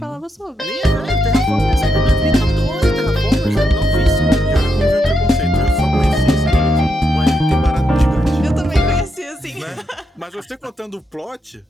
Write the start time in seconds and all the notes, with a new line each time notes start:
0.60 C5
0.83 G#1 D#3 G#3 C4 G4 D#5, kick, closed hi-hat
0.99 muted fingered electric bass stroke
1.07 G#1 C4 G4 F5, closed hi-hat
1.33 G5, snare, closed hi-hat
1.46 G#2 C4 G4
1.57 G#1 D#3 G#3 C4 A#4, closed hi-hat
1.73 muted fingered electric bass stroke, kick
1.83 G1 D#5, closed hi-hat
1.94 D#3 G#3 C4 G4
2.09 kick, closed hi-hat
2.22 D#2
2.32 G#1 D#3 G#3 C4 F4 C5, snare, closed hi-hat
2.47 kick, snare
2.59 closed hi-hat
2.71 muted fingered electric bass stroke
2.81 G#1 D#3 G#3 C4 F4 A#4, kick, closed hi-hat
3.06 G#1 C4 G4, closed hi-hat
3.16 C5
3.32 snare, closed hi-hat
3.45 G#2 C4 G4
3.55 G#1 D#3 G#3 C4 G4 D#5, closed hi-hat
3.71 muted fingered electric bass stroke, kick
3.81 G1, closed hi-hat
3.93 D#3 G#3 C4 F4
4.06 kick, closed hi-hat
4.20 D#2
4.28 G1 D#3 G#3 C4 A#4, snare, closed hi-hat
4.53 F1 F3 G#3 D4 G4 C5, kick, open hi-hat
4.81 D5, closed hi-hat
4.93 muted fingered electric bass stroke
5.04 F1 D4 G4 F5, closed hi-hat
5.29 snare, closed hi-hat
5.43 F2 D4 G#4
5.53 F1 F3 G#3 D4 G#4, closed hi-hat
5.68 kick
5.78 D2 G5, closed hi-hat
5.93 F3 G#3 D4 G#4
6.03 kick, closed hi-hat
6.13 D#5
6.17 C2, snare
6.28 D2 F3 G#3 D4 G4, snare, closed hi-hat
6.47 D#3 F5
6.52 D#2 A#3 C4 G4, kick, closed hi-hat
6.77 G5, closed hi-hat
6.90 muted fingered electric bass stroke
7.02 D#2 D4, closed hi-hat
7.27 snare, closed hi-hat
7.40 D#3 C4 A#4
7.51 D#2 D#3 A#3 C4 G4, closed hi-hat
7.66 muted fingered electric bass stroke, kick
7.76 C2, closed hi-hat
7.89 D#3 A#3 C4 D4
8.01 kick, closed hi-hat
8.16 A#1
8.24 D#2 D#3 A#3 C4 D4 G5, snare
8.40 high tom
8.50 D#5, mid tom
8.65 muted fingered electric bass stroke, floor tom
8.74 F1 F3 G#3 D4 G4 F5, kick, crash